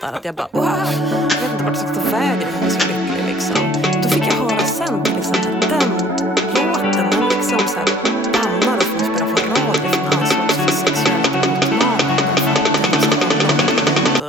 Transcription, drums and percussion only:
1.30 clap medium
2.80 clap loud
3.56 snare soft
3.56 closed hi-hat medium
3.74 closed hi-hat medium
3.84 snare soft
3.93 closed hi-hat medium
4.12 snare soft
4.12 closed hi-hat medium
4.30 snare soft
4.30 closed hi-hat medium
4.49 closed hi-hat medium
4.59 snare soft
4.68 closed hi-hat medium
4.87 closed hi-hat medium
5.05 snare medium
5.05 closed hi-hat medium
5.24 closed hi-hat medium
5.34 snare soft
5.43 closed hi-hat medium
5.62 snare medium
5.62 closed hi-hat medium
5.81 snare medium
5.81 closed hi-hat medium
5.99 closed hi-hat medium
6.18 closed hi-hat medium
6.37 snare medium
6.37 closed hi-hat medium
6.56 snare medium
6.56 closed hi-hat medium
6.74 closed hi-hat medium
6.93 closed hi-hat medium
7.12 snare medium
7.12 closed hi-hat medium
7.30 snare medium
7.30 closed hi-hat medium
7.49 closed hi-hat medium
7.59 snare medium
7.68 closed hi-hat medium
7.87 snare medium
7.87 closed hi-hat medium
8.05 snare medium
8.05 closed hi-hat medium
8.24 closed hi-hat medium
8.34 snare medium
8.43 closed hi-hat medium
8.62 snare medium
8.62 closed hi-hat medium
8.81 snare medium
8.81 closed hi-hat medium
8.99 closed hi-hat medium
9.18 closed hi-hat medium
9.37 snare medium
9.37 closed hi-hat medium
9.56 snare medium
9.56 closed hi-hat medium
9.74 snare medium
9.74 closed hi-hat medium
9.93 snare medium
9.93 closed hi-hat medium
10.12 snare medium
10.12 closed hi-hat medium
10.30 snare medium
10.30 closed hi-hat medium
10.49 snare medium
10.49 closed hi-hat medium
10.68 snare medium
10.68 closed hi-hat medium
10.87 snare medium
10.87 closed hi-hat medium
11.06 snare medium
11.06 closed hi-hat medium
11.24 snare medium
11.24 closed hi-hat medium
11.43 snare medium
11.43 closed hi-hat medium
11.62 snare medium
11.62 closed hi-hat medium
11.81 snare medium
11.81 closed hi-hat medium
11.99 snare medium
11.99 closed hi-hat medium
12.18 snare medium
12.18 closed hi-hat medium
12.37 snare medium
12.37 closed hi-hat medium
12.56 snare medium
12.56 closed hi-hat medium
12.65 snare medium
12.74 snare loud
12.74 closed hi-hat medium
12.84 snare medium
12.93 snare loud
12.93 closed hi-hat medium
13.03 snare medium
13.12 snare loud
13.12 closed hi-hat medium
13.21 snare medium
13.30 snare medium
13.30 closed hi-hat medium
13.40 snare medium
13.49 snare loud
13.49 closed hi-hat medium
13.59 snare medium
13.68 snare loud
13.68 closed hi-hat medium
13.78 snare medium
13.87 snare loud
13.87 closed hi-hat medium
13.96 snare medium
14.05 snare loud
14.05 closed hi-hat medium
14.15 snare medium

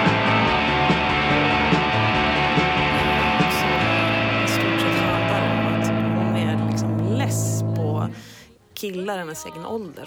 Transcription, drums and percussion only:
0.06 snare loud
0.06 closed hi-hat medium
0.26 closed hi-hat medium
0.46 kick loud
0.46 closed hi-hat medium
0.68 closed hi-hat medium
0.89 snare loud
0.89 closed hi-hat medium
1.09 kick medium
1.09 closed hi-hat medium
1.30 kick medium
1.30 closed hi-hat medium
1.50 closed hi-hat medium
1.72 snare loud
1.72 closed hi-hat medium
1.93 closed hi-hat medium
2.14 kick loud
2.14 closed hi-hat medium
2.36 closed hi-hat medium
2.57 snare medium
2.57 closed hi-hat medium
2.77 kick medium
2.77 closed hi-hat medium
2.97 kick medium
2.97 closed hi-hat medium
3.19 closed hi-hat medium
3.39 snare loud
3.39 closed hi-hat medium
3.61 closed hi-hat medium
3.80 kick medium
3.80 ride medium
4.86 snare medium
4.96 snare medium
5.06 kick medium

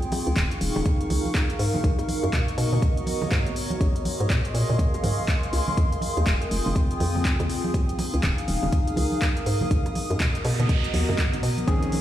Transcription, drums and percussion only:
0.02 closed hi-hat soft
0.12 open hi-hat loud
0.12 high bongo medium
0.12 high conga medium
0.27 closed hi-hat soft
0.36 kick loud
0.36 clap loud
0.36 closed hi-hat medium
0.36 high bongo soft
0.51 closed hi-hat soft
0.61 open hi-hat loud
0.76 high bongo medium
0.76 low conga loud
0.86 kick loud
0.86 closed hi-hat medium
1.01 closed hi-hat medium
1.01 high bongo soft
1.10 open hi-hat loud
1.10 high conga loud
1.10 low conga medium
1.26 high conga medium
1.34 kick loud
1.34 clap loud
1.34 closed hi-hat medium
1.34 high bongo medium
1.50 closed hi-hat soft
1.59 open hi-hat loud
1.59 high bongo soft
1.74 high conga medium
1.74 low conga loud
1.84 kick loud
1.84 closed hi-hat medium
1.99 closed hi-hat soft
1.99 high bongo medium
2.08 open hi-hat loud
2.08 high conga medium
2.23 closed hi-hat soft
2.23 high bongo soft
2.33 kick loud
2.33 clap loud
2.33 closed hi-hat medium
2.48 closed hi-hat soft
2.58 open hi-hat loud
2.58 high bongo medium
2.73 low conga medium
2.82 kick loud
2.82 closed hi-hat medium
2.82 high bongo medium
2.97 closed hi-hat medium
3.06 open hi-hat loud
3.06 high conga medium
3.22 high bongo medium
3.22 high conga medium
3.22 low conga loud
3.32 kick loud
3.32 clap loud
3.32 closed hi-hat medium
3.46 closed hi-hat soft
3.46 high bongo soft
3.46 low conga medium
3.56 open hi-hat loud
3.70 closed hi-hat soft
3.70 high conga loud
3.81 kick loud
3.81 closed hi-hat medium
3.95 closed hi-hat soft
3.95 high bongo soft
4.05 open hi-hat loud
4.05 high conga medium
4.20 closed hi-hat soft
4.30 kick loud
4.30 clap loud
4.30 closed hi-hat medium
4.30 high bongo medium
4.45 closed hi-hat soft
4.54 open hi-hat loud
4.54 high bongo medium
4.69 low conga medium
4.79 kick loud
4.79 closed hi-hat medium
4.94 closed hi-hat soft
4.94 high bongo medium
5.03 open hi-hat loud
5.03 high conga loud
5.03 low conga medium
5.19 high bongo soft
5.19 high conga medium
5.28 kick loud
5.28 clap loud
5.28 closed hi-hat medium
5.43 closed hi-hat soft
5.53 open hi-hat loud
5.53 high bongo medium
5.68 high conga medium
5.68 low conga medium
5.77 kick loud
5.77 closed hi-hat medium
5.77 high bongo soft
5.92 closed hi-hat medium
6.01 open hi-hat medium
6.01 high conga medium
6.17 closed hi-hat soft
6.17 high bongo medium
6.27 kick medium
6.27 clap loud
6.27 closed hi-hat medium
6.41 closed hi-hat medium
6.41 high bongo soft
6.51 open hi-hat loud
6.66 low conga medium
6.75 kick loud
6.75 closed hi-hat medium
6.75 high bongo medium
6.91 closed hi-hat soft
7.00 open hi-hat medium
7.00 high bongo medium
7.00 high conga medium
7.15 high conga medium
7.15 low conga medium
7.25 kick loud
7.25 clap loud
7.25 closed hi-hat medium
7.40 closed hi-hat soft
7.40 high bongo medium
7.40 low conga medium
7.50 open hi-hat loud
7.64 high bongo soft
7.64 high conga medium
7.74 kick loud
7.74 closed hi-hat medium
7.89 closed hi-hat soft
7.99 open hi-hat medium
7.99 high bongo medium
7.99 high conga loud
8.14 closed hi-hat soft
8.23 kick loud
8.23 clap loud
8.23 closed hi-hat medium
8.23 high bongo medium
8.38 closed hi-hat medium
8.48 open hi-hat loud
8.63 high bongo medium
8.63 low conga medium
8.72 kick loud
8.72 closed hi-hat medium
8.87 closed hi-hat medium
8.87 high bongo soft
8.96 open hi-hat loud
8.96 high conga medium
8.96 low conga medium
9.12 high conga medium
9.22 kick loud
9.22 clap loud
9.22 closed hi-hat medium
9.22 high bongo medium
9.37 closed hi-hat medium
9.46 open hi-hat medium
9.46 high bongo soft
9.61 high conga medium
9.61 low conga medium
9.71 kick loud
9.71 closed hi-hat medium
9.86 closed hi-hat medium
9.86 high bongo medium
9.95 open hi-hat medium
9.95 high conga medium
10.11 closed hi-hat soft
10.11 high bongo soft
10.20 kick medium
10.20 clap loud
10.20 closed hi-hat medium
10.35 closed hi-hat medium
10.45 open hi-hat loud
10.45 high bongo medium
10.60 closed hi-hat soft
10.60 low conga medium
10.69 kick loud
10.69 closed hi-hat medium
10.69 high bongo medium
10.84 closed hi-hat medium
10.93 open hi-hat loud
10.93 high conga medium
11.08 high bongo medium
11.08 high conga medium
11.08 low conga medium
11.18 kick loud
11.18 clap loud
11.18 closed hi-hat medium
11.33 closed hi-hat medium
11.33 high bongo soft
11.33 low conga medium
11.43 open hi-hat loud
11.58 closed hi-hat soft
11.58 high conga medium
11.68 kick loud
11.68 closed hi-hat medium
11.82 closed hi-hat medium
11.82 high bongo medium
11.92 open hi-hat loud
11.92 high conga loud

